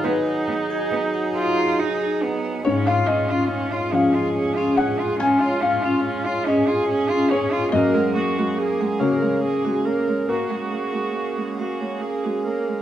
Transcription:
<<
  \new Staff \with { instrumentName = "Felt piano" } { \time 6/8 \key fis \major \tempo 4. = 47 b'2~ b'8 r8 | cis''16 eis''16 dis''4 eis''4 fis''8 | gis''8 eis''4 dis''4 cis''8 | dis''4. cis''4. |
ais'4. r4. | }
  \new Staff \with { instrumentName = "Felt piano" } { \clef bass \time 6/8 \key fis \major dis2. | gis,4. eis4.~ | eis2. | fis,4. cis4.~ |
cis2. | }
  \new Staff \with { instrumentName = "Vibraphone" } { \time 6/8 \key fis \major gis'16 fis''16 r16 gis'16 r16 fis''16 gis'16 dis''16 r16 gis'16 dis''16 dis''16 | cis'16 cis''16 r16 cis'16 r16 cis''16 cis'16 gis'16 r16 cis'16 gis'16 gis'16 | cis'16 cis''16 r16 cis'16 r16 cis''16 cis'16 gis'16 r16 cis'16 gis'16 gis'16 | fis'16 fis''16 r16 fis'16 r16 fis''16 fis'16 cis''16 r16 fis'16 cis''16 cis''16 |
fis'16 fis''16 r16 fis'16 r16 fis''16 fis'16 cis''16 r16 fis'16 cis''16 cis''16 | }
  \new Staff \with { instrumentName = "Viola" } { \time 6/8 \key fis \major dis'2~ dis'16 r8. | eis'4. gis'4. | eis'4. gis'4. | ais'8 fis'8 gis'8 ais'8 gis'8 ais'8 |
fis'4. fis'8 gis'8 ais'8 | }
  \new Staff \with { instrumentName = "Harmonium" } { \time 6/8 \key fis \major <fis dis' gis'>2. | <gis cis' gis'>2.~ | <gis cis' gis'>2. | <ais cis' gis'>2.~ |
<ais cis' gis'>2. | }
  \new Staff \with { instrumentName = "Cello" } { \time 6/8 \key fis \major b8 b8 b8 eis'8 dis'8 b8 | cis'16 eis'16 cis'16 eis'16 cis'16 eis'16 cis'16 eis'16 cis'16 eis'16 cis'16 eis'16 | cis'16 eis'16 cis'16 eis'16 cis'16 eis'16 cis'16 eis'16 cis'16 eis'16 cis'16 eis'16 | ais16 gis16 ais16 gis16 ais16 gis16 ais16 gis16 ais16 gis16 ais16 gis16 |
ais16 gis16 ais16 gis16 ais16 gis16 ais16 gis16 ais16 gis16 ais16 gis16 | }
>>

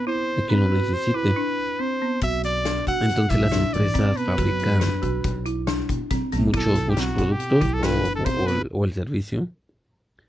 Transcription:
<<
  \new Staff \with { instrumentName = "Trumpet" } { \time 5/4 \key b \phrygian \tempo 4 = 139 c''4 b'4 c''8 b'4. c''4 | e''8 d''4 fis''4 e''4 d''4 b'8~ | b'2~ b'8 r2 r8 | a'8. g'16 fis'8. g'4 a'16 b'8. a'16 c''8 b'8 | }
  \new Staff \with { instrumentName = "Marimba" } { \time 5/4 \key b \phrygian e'4 c'8 fis'4 e'8 d'4 c'8 b8 | fis'4 d'8 fis'4 e'8 d'4 c'8 b8 | fis'4 d'8 fis'4 e'8 d'4 c'8 b8 | e'4 c'8 fis''4 e'8 d'4 c'8 b8 | }
  \new Staff \with { instrumentName = "Upright bass" } { \clef bass \time 5/4 \key b \phrygian r1 r4 | b,,4. b,4 b,,4 a,,8 b,4 | fis,4. b,,8 b,,4. b,16 r16 b,,16 r16 b,,8 | b,,4. b,4 b,,4 fis,,8 b,4 | }
  \new DrumStaff \with { instrumentName = "Drums" } \drummode { \time 5/4 r4 r4 r4 r4 r4 | <hh bd>8 <hh sn>8 <hh sn>8 <hh bd>8 <hh sn>8 <hh bd sn>8 <hh sn>8 hh8 <hh bd sn>8 hh8 | <hh bd>8 hh8 <hh sn>8 <hh bd>8 <hh bd>8 hh8 <hh sn>8 <hh bd>8 <hh bd sn>8 <hh sn>8 | <hh bd>8 <hh sn>8 <hh sn>8 <hh bd>8 hh8 <hh bd>8 <hh sn>8 hh8 <hh bd sn>8 hh8 | }
>>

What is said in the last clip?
a quien lo necesite. Entonces las empresas fabrican muchos, muchos productos o, el, servicio.